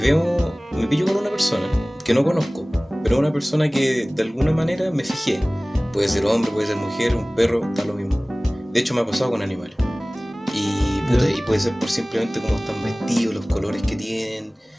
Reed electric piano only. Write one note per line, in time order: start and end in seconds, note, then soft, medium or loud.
0.00 0.55 G3 medium
0.00 0.55 B3 medium
0.00 0.55 D4 medium
0.00 0.55 F#4 medium
0.71 1.25 G3 medium
0.71 1.26 B3 medium
0.71 1.26 D4 medium
0.71 1.26 F#4 medium
1.38 1.72 G3 medium
1.38 1.72 B3 medium
1.38 1.73 D4 medium
1.38 1.73 F#4 medium
2.24 2.75 G3 medium
2.24 2.76 B3 medium
2.24 2.76 C4 medium
2.24 2.76 E4 loud
2.91 3.57 G3 loud
2.91 3.57 B3 medium
2.91 3.57 C4 medium
2.91 3.58 F#4 loud
3.73 4.28 G3 medium
3.73 4.28 B3 medium
3.73 4.28 C4 medium
3.73 4.29 E4 loud
4.40 5.06 G3 medium
4.40 5.06 B3 loud
4.40 5.07 D4 medium
4.40 5.07 F#4 loud
5.26 5.92 G3 medium
5.26 5.92 B3 medium
5.26 5.92 D4 medium
5.26 5.92 F#4 medium
6.08 6.62 G3 medium
6.08 6.62 B3 medium
6.08 6.63 D4 medium
6.08 6.63 F#4 loud
6.75 7.42 G3 medium
6.75 7.42 B3 medium
6.75 7.42 D4 medium
6.75 7.43 F#4 medium
7.62 8.13 G3 loud
7.62 8.14 B3 medium
7.62 8.14 D4 medium
7.62 8.14 G4 loud
8.28 8.95 G3 medium
8.28 8.95 B3 medium
8.28 8.95 D4 medium
8.28 8.96 F#4 loud
9.10 9.65 G3 medium
9.10 9.66 B3 medium
9.10 9.66 D4 medium
9.10 9.66 F#4 loud
9.78 10.45 G3 medium
9.78 10.45 B3 medium
9.78 10.46 C4 medium
9.78 10.46 E4 medium
10.65 11.31 G3 medium
10.65 11.31 B3 medium
10.65 11.31 C4 medium
10.65 11.31 G4 medium
11.47 12.02 G3 medium
11.47 12.02 B3 medium
11.47 12.02 C4 medium
11.47 12.03 G4 medium
12.14 12.81 G3 medium
12.14 12.81 B3 medium
12.14 12.81 C4 medium
12.14 12.82 E4 medium
13.00 13.52 G3 loud
13.00 13.53 B3 medium
13.00 13.53 C4 medium
13.00 13.53 E4 loud
13.68 14.05 G3 medium
13.68 14.05 B3 medium
13.68 14.05 C4 medium
13.68 14.05 D4 loud